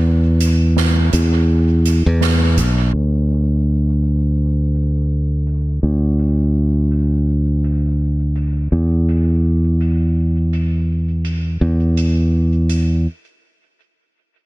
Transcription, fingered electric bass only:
X:1
M:4/4
L:1/16
Q:"Swing 16ths" 1/4=83
K:Ephr
V:1 name="Fingered electric bass" clef=bass
E,,6 E,,4- E,, E,,3 B,,,2 | D,,16 | D,,16 | E,,16 |
E,,8 z8 |]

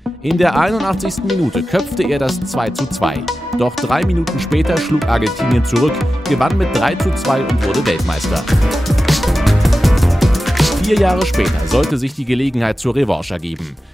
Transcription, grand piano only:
X:1
M:4/4
L:1/16
Q:1/4=121
K:Bm
V:1 name="Grand piano"
z16 | z16 | z2 [G,E=c] z2 [G,Ec] z2 [G,Ed] z2 [G,Ee] z3 [G,Ec] | z2 [G,E=c] z2 [G,Ec] z2 [G,Ed] z [G,Ec]3 [G,Ec] z2 |
z2 [A,DB] z2 [A,DB] z2 [A,Dc] z2 [A,Dd] z3 [A,DB] | z2 [A,DB] z2 [A,DB] z2 [A,Dc] z2 [A,Dd] z3 [A,DB] |]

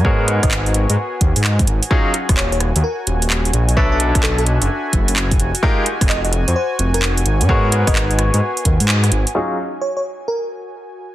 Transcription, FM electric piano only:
X:1
M:4/4
L:1/16
Q:"Swing 16ths" 1/4=129
K:Ebm
V:1 name="FM electric piano"
z3 e3 z8 z2 | z4 d d z2 B2 z6 | =B B z2 =A A z8 z2 | z4 e e z2 =c2 z B2 z3 |
z3 e3 z8 z2 | z4 d d z2 B2 z6 |]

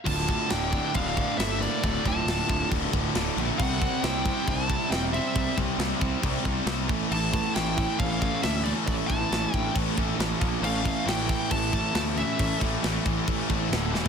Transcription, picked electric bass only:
X:1
M:4/4
L:1/8
Q:1/4=136
K:Dm
V:1 name="Picked electric bass" clef=bass
D,,,2 D,,,2 D,,,2 G,,,2 | D,,, D,,, D,,, D,,, D,,, D,,, D,,, B,,, | C,,2 C,,2 C,,2 E,,,2 | C,, C,, C,, C,, C,, C,, C,, A,,, |
A,,,2 A,,,2 A,,,2 D,,2 | A,,, A,,, A,,, A,,, A,,, A,,, A,,, B,,, | A,,,2 A,,,2 A,,,2 D,,2 | A,,, A,,, A,,, A,,, A,,, A,,, D,,, E,,, |]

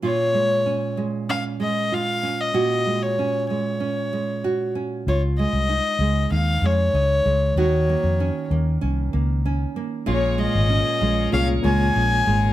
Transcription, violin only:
X:1
M:4/4
L:1/16
Q:1/4=96
K:Db
V:1 name="Violin"
d6 z2 f2 e2 f3 e- | e3 d3 d8 z2 | d2 e6 f2 d6 | d6 z8 z2 |
d2 e6 f2 a6 |]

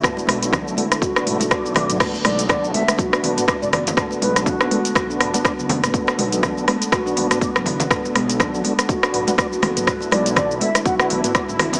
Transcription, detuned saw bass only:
X:1
M:4/4
L:1/16
Q:"Swing 16ths" 1/4=122
K:Bm
V:1 name="Detuned saw bass" clef=bass
z2 B,,,3 B,,, z2 F,,,2 B,,,3 B,,,3 | z2 B,,,3 B,,, z2 B,,,2 B,,, z2 F,,,3 | z2 B,,,3 B,,, z2 B,,,2 B,,, z2 F,,,3 | z2 B,,,3 B,,, z2 B,,,2 B,,, z2 F,,,3 |
z2 B,,,3 B,,, z2 B,,,2 B,,, z2 F,,,3 | z2 B,,,3 B,,, z2 B,,,2 B,,, z2 F,,,3 |]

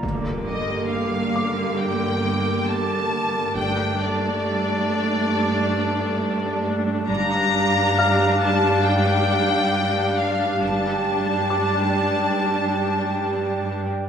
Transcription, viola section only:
X:1
M:4/4
L:1/8
Q:1/4=68
K:Gm
V:1 name="Viola section"
[D,B,]8 | [A,D]8 | [G,D]8 | [G,D]8 |]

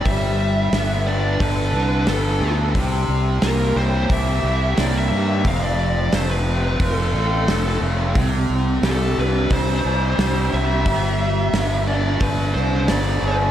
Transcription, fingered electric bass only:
X:1
M:4/4
L:1/8
Q:1/4=89
K:C
V:1 name="Fingered electric bass" clef=bass
G,,,2 G,,,2 G,,, C,, G,,, D,, | C,, C,, C,, C,, C,, C,, C,, G,, | F,,,2 F,,,2 F,,, A,,, F,,, F,,, | C,, C,, C,, C,, C,, C,, C,, C,, |
G,,,2 G,,,2 G,,, C,, G,,, G,,, |]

